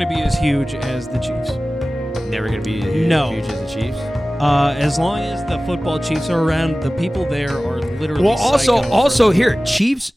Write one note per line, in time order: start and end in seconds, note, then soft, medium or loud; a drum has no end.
0.00 0.12 G#2 medium
0.00 2.45 C3 loud
0.00 0.13 F3 medium
0.00 0.13 A#3 medium
0.00 8.11 A#3 medium
0.00 0.14 C4 medium
0.00 0.10 D#4 medium
0.00 0.11 F4 medium
0.00 2.45 F4 loud
0.00 0.12 A#4 medium
0.00 0.13 C5 medium
0.00 0.52 F5 loud
0.13 0.42 G#1 loud
0.13 0.64 G#2 medium
0.13 0.64 F3 medium
0.13 0.64 A#3 medium
0.13 0.62 C4 medium
0.13 2.43 D#4 medium
0.13 2.44 F4 medium
0.13 2.45 A#4 medium
0.13 cajon bass loud
0.18 2.46 C5 medium
0.32 cajon slap soft
0.48 1.01 G#1 loud
0.48 1.16 D#5 loud
0.48 cajon slap soft
0.63 1.32 F3 soft
0.63 1.31 A#3 soft
0.63 1.28 C4 medium
0.63 cajon slap soft
0.82 cajon slap loud
0.82 tambourine loud
1.15 1.41 A#1 loud
1.15 1.51 D#5 loud
1.15 cajon bass loud
1.30 1.80 F3 soft
1.30 1.81 A#3 medium
1.30 1.81 C4 medium
1.30 cajon slap soft
1.49 1.75 A#1 loud
1.49 2.19 C5 loud
1.49 cajon bass loud
1.66 cajon slap soft
1.80 2.08 C2 medium
1.80 2.13 G#2 medium
1.80 2.14 F3 medium
1.80 2.15 A#3 medium
1.80 2.16 C4 medium
1.80 cajon bass loud
1.99 cajon slap soft
2.14 2.41 A#1 medium
2.14 2.48 G#2 medium
2.14 2.47 F3 medium
2.14 2.49 A#3 medium
2.14 2.49 C4 medium
2.14 2.66 A#4 loud
2.14 cajon slap loud
2.14 tambourine medium
2.45 3.02 A#1 loud
2.45 2.80 A#2 medium
2.45 2.81 F3 medium
2.45 2.53 C4 medium
2.45 8.10 C#4 medium
2.45 5.10 F4 medium
2.45 5.12 G#4 loud
2.45 5.11 G#4 medium
2.45 cajon bass loud
2.50 2.81 G#3 medium
2.50 2.82 C#4 medium
2.50 5.11 C#4 medium
2.50 5.12 A#4 medium
2.66 cajon slap soft
2.81 3.31 A#2 medium
2.81 3.32 F3 medium
2.81 3.31 G#3 medium
2.81 3.29 C#4 medium
2.81 3.19 A#4 loud
2.81 cajon bass loud
2.99 cajon slap soft
3.14 3.68 A#1 loud
3.14 3.53 C5 medium
3.14 cajon slap soft
3.30 4.00 F3 soft
3.30 3.98 G#3 soft
3.30 3.96 C#4 medium
3.30 cajon slap soft
3.49 3.83 C#5 medium
3.49 cajon slap loud
3.49 tambourine medium
3.82 4.08 G#1 medium
3.82 4.86 D#5 loud
3.82 cajon bass loud
3.97 4.47 F3 soft
3.97 4.48 G#3 medium
3.97 4.48 C#4 medium
4.15 4.42 A#1 loud
4.15 cajon bass loud
4.32 cajon slap soft
4.47 4.75 A#1 loud
4.47 4.80 A#2 medium
4.47 4.80 F3 medium
4.47 4.81 G#3 medium
4.47 4.82 C#4 medium
4.47 cajon bass medium
4.66 cajon slap soft
4.81 5.08 C2 loud
4.81 5.12 A#2 medium
4.81 5.14 F3 medium
4.81 5.14 G#3 medium
4.81 5.15 C#4 medium
4.81 5.16 F5 loud
4.81 cajon slap loud
4.81 tambourine medium
5.12 5.42 A#1 medium
5.12 5.46 A#2 medium
5.12 5.47 F3 medium
5.12 5.48 G#3 medium
5.12 7.76 C#4 medium
5.12 7.77 F4 medium
5.12 7.78 G#4 medium
5.12 8.12 A#4 medium
5.12 cajon slap soft
5.16 5.48 C#4 medium
5.16 7.79 C5 medium
5.16 5.79 F5 loud
5.33 cajon slap soft
5.47 5.75 A#1 medium
5.47 5.98 A#2 medium
5.47 5.98 F3 medium
5.47 5.98 G#3 medium
5.47 5.96 C#4 medium
5.47 cajon bass loud
5.64 cajon slap soft
5.81 6.35 A#1 loud
5.81 6.46 D#5 loud
5.81 cajon slap soft
5.97 6.67 F3 soft
5.97 6.66 G#3 soft
5.97 6.63 C#4 medium
5.97 cajon slap soft
6.15 cajon slap loud
6.15 tambourine medium
6.32 cajon slap soft
6.48 6.75 C2 medium
6.48 6.86 D#5 medium
6.48 cajon bass loud
6.64 7.14 F3 medium
6.64 7.15 G#3 medium
6.64 7.15 C#4 medium
6.64 cajon slap soft
6.82 7.16 C5 medium
6.82 cajon bass medium
6.98 7.11 A#2 loud
6.98 cajon slap soft
7.14 7.28 C2 medium
7.14 7.47 A#2 medium
7.14 7.48 F3 medium
7.14 7.49 G#3 medium
7.14 7.49 C#4 medium
7.14 cajon bass medium
7.18 7.32 C5 medium
7.31 7.58 A#1 loud
7.31 cajon slap soft
7.47 7.80 A#2 medium
7.47 7.81 F3 medium
7.47 7.82 G#3 medium
7.47 cajon slap loud
7.47 tambourine medium
7.51 7.82 C#4 medium
7.51 7.97 A#4 medium
7.65 7.78 F2 medium
7.81 8.09 G1 medium
7.81 8.15 A#2 medium
7.81 8.14 F3 medium
7.81 8.15 G#3 medium
7.81 8.16 C#4 medium
7.81 cajon bass loud
8.01 cajon slap soft
8.12 8.42 G#1 medium
8.12 8.65 G#2 medium
8.12 9.78 C3 medium
8.12 8.65 F3 medium
8.12 9.78 A#3 medium
8.12 8.65 A#3 medium
8.12 8.63 C4 medium
8.12 9.78 D#4 medium
8.12 9.78 F4 medium
8.12 9.78 F4 loud
8.12 9.78 A#4 medium
8.12 cajon bass loud
8.17 8.54 A#4 loud
8.17 9.78 C5 medium
8.33 cajon slap soft
8.48 9.02 G#1 loud
8.48 cajon slap soft
8.53 9.21 C5 loud
8.64 9.34 F3 soft
8.64 9.33 A#3 soft
8.64 9.30 C4 medium
8.64 cajon slap soft
8.83 cajon slap loud
8.83 tambourine medium
9.15 9.42 A#1 medium
9.15 9.78 D#5 loud
9.15 cajon bass medium
9.31 9.78 F3 soft
9.31 9.78 A#3 soft
9.31 9.78 C4 medium
9.31 cajon slap soft
9.49 9.75 A#1 loud
9.49 cajon bass medium
9.66 cajon slap soft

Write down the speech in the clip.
to be as huge as the Chiefs. Never going to be as huge, No. huge as the Chiefs. Uh, as long as the football Chiefs are around, the people there are literally. Well, also, psycho for also them. here, Chiefs